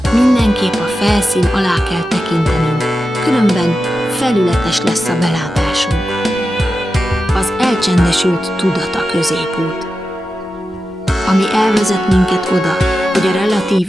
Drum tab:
CC |x-------|--------|--------|--------|
HH |xxxxxxxx|xxxxxxxx|xxxxxxxx|--------|
TB |--------|--------|--------|--------|
SD |--o---o-|--o---o-|--o---o-|--------|
BD |oo-ooo-o|-----o--|oo-ooo-o|--------|

CC |x-------|
HH |xxxxxxxo|
TB |--x---x-|
SD |--o---o-|
BD |o--o-o--|